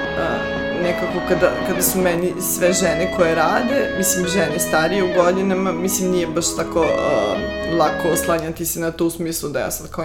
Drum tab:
HH |x-o-x-o---------|----------------|----------------|----------------|
SD |----o---o-o-oooo|----------------|----------------|----------------|
BD |o---o---o---o---|----------------|----------------|----------------|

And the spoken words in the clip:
uh, nekako kada, kada su meni sve žene koje rade, mislim žene starije u godinama, mislim nije baš tako uh, lako oslanjati se na to u smislu da ja sad kao